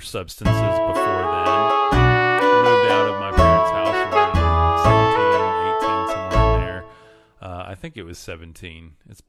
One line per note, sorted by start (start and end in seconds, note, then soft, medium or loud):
0.45 0.62 A1 medium
0.45 0.94 E4 medium
0.45 0.98 E4 medium
0.45 0.94 A4 soft
0.45 0.95 C#5 medium
0.45 0.96 E5 medium
0.95 1.44 E4 soft
0.95 1.25 F#4 medium
0.95 1.44 A4 soft
0.95 1.45 C#5 soft
0.95 1.45 E5 soft
1.24 1.96 G#4 medium
1.46 1.70 E4 soft
1.46 1.69 A4 soft
1.46 1.68 C#5 soft
1.46 1.68 E5 medium
1.69 1.92 A4 soft
1.69 1.92 C#5 soft
1.69 1.92 E5 soft
1.91 2.08 B1 medium
1.91 2.40 D4 medium
1.91 2.41 F#4 medium
1.91 2.41 B4 medium
1.91 2.41 D5 medium
1.91 2.41 F#5 medium
2.39 2.66 D4 soft
2.39 2.63 B4 medium
2.39 2.66 B4 soft
2.39 2.66 D5 medium
2.43 2.65 F#5 soft
2.63 3.09 B4 medium
2.63 2.89 D5 soft
2.63 2.89 F#5 soft
2.68 2.88 B4 soft
2.88 3.37 D4 soft
2.88 3.38 B4 soft
2.88 3.38 D5 medium
2.88 3.38 F#5 medium
3.31 3.43 F#4 medium
3.37 3.53 E2 medium
3.37 3.85 E4 medium
3.37 3.85 A4 medium
3.37 3.85 C#5 medium
3.37 3.87 E5 medium
3.42 3.88 E4 medium
3.85 4.11 E4 soft
3.85 4.11 A4 soft
3.85 4.11 C#5 medium
3.85 4.10 E5 medium
3.92 4.02 F#4 medium
4.11 4.25 G#4 medium
4.11 4.35 A4 soft
4.11 4.35 C#5 soft
4.11 4.35 E5 soft
4.34 4.66 E2 medium
4.34 4.84 E4 medium
4.34 4.84 G#4 soft
4.34 4.84 B4 soft
4.34 4.85 D5 medium
4.42 4.90 G#4 medium
4.84 5.01 A1 medium
4.84 5.31 E4 medium
4.84 5.32 A4 medium
4.84 5.32 C#5 medium
4.84 5.34 E5 medium
4.89 5.18 A4 medium
5.16 5.37 B4 medium
5.32 5.81 E4 soft
5.32 5.82 A4 soft
5.32 5.83 C#5 soft
5.32 5.83 E5 soft
5.39 6.08 A4 medium
5.82 6.09 E4 soft
5.82 6.09 A4 soft
5.82 6.09 C#5 soft
5.82 6.07 E5 soft
6.09 6.31 A4 soft
6.09 6.32 C#5 soft
6.09 6.32 E5 soft
6.31 6.58 A1 medium
6.31 6.53 E4 medium
6.31 6.54 A4 medium
6.31 6.58 A4 medium
6.31 6.54 C#5 medium
6.31 6.54 E5 medium